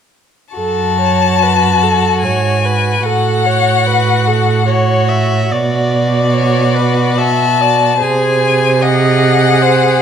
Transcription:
0.54 2.24 F#2 soft
0.54 3.01 F#4 soft
0.54 0.97 A4 soft
0.54 2.18 A5 soft
1.00 1.45 C#5 soft
1.43 1.84 B4 soft
1.83 2.25 A4 soft
2.22 3.05 G#2 soft
2.22 2.66 C#5 soft
2.22 3.05 G#5 soft
2.65 3.07 B4 soft
3.03 5.52 A2 soft
3.03 4.64 F#4 soft
3.03 3.47 A4 soft
3.03 4.69 F#5 soft
3.46 3.88 C#5 soft
3.87 4.29 B4 soft
4.27 4.66 A4 soft
4.67 5.49 F#4 soft
4.67 5.10 C#5 soft
4.67 5.50 C#5 soft
5.09 5.52 E5 soft
5.50 8.02 B2 soft
5.50 7.97 F#4 soft
5.50 6.35 D5 soft
5.92 7.20 D5 soft
6.33 6.77 C#5 soft
6.76 7.19 B4 soft
7.18 7.63 E5 soft
7.18 8.03 A5 soft
7.61 7.99 D5 soft
8.00 10.01 C3 soft
8.00 8.80 G#4 soft
8.00 8.83 C5 soft
8.00 8.84 G#5 soft
8.81 10.01 G#4 soft
8.81 9.64 D#5 soft
8.81 10.01 F#5 medium
9.62 10.01 C5 soft

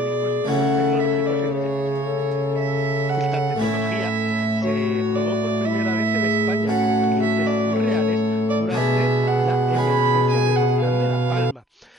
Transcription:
0.00 0.45 B2 soft
0.00 0.48 B2 medium
0.00 0.43 G#3 soft
0.00 0.43 D4 soft
0.00 0.44 E4 soft
0.00 0.48 G#4 medium
0.00 0.50 D5 medium
0.44 3.56 C#3 medium
0.44 3.54 A3 soft
0.44 3.55 C#4 soft
0.44 3.56 E4 soft
0.44 1.01 F#5 medium
0.49 3.57 C#3 soft
0.49 1.54 A4 medium
0.99 1.27 E5 medium
1.26 1.53 D5 medium
1.52 2.04 G#4 medium
1.52 2.55 C#5 medium
2.05 4.32 A4 medium
2.58 3.11 E5 medium
3.09 3.61 F#5 medium
3.56 6.64 A3 soft
3.56 6.64 C#4 soft
3.56 6.65 E4 soft
3.61 8.71 A2 medium
3.61 8.71 A2 soft
3.61 4.62 E5 medium
4.63 5.67 F#4 medium
4.63 5.16 C#5 medium
5.15 5.66 D5 medium
5.65 6.18 E4 medium
5.65 6.68 E5 medium
6.18 6.71 G#4 medium
6.67 8.70 C#4 soft
6.67 7.72 F#4 medium
6.67 8.71 A4 soft
6.67 7.20 F#5 medium
7.22 7.48 E5 medium
7.46 7.74 D5 medium
7.73 8.75 A4 medium
7.73 8.49 C#5 medium
8.50 8.58 D5 medium
8.71 9.72 G#3 soft
8.71 9.73 D4 soft
8.71 9.74 G#4 soft
8.75 11.51 B2 medium
8.75 11.51 B2 soft
8.75 8.81 A4 medium
8.75 9.29 E5 medium
8.80 9.78 G#4 medium
9.27 9.79 F#5 medium
9.74 11.51 G#3 soft
9.74 11.51 C#4 soft
9.74 11.51 G#4 soft
9.78 10.84 G#4 medium
9.78 10.29 B5 medium
10.30 10.57 G#5 medium
10.56 10.80 F#5 medium
10.80 11.34 B4 medium
10.80 11.51 F5 medium
11.35 11.51 A4 medium

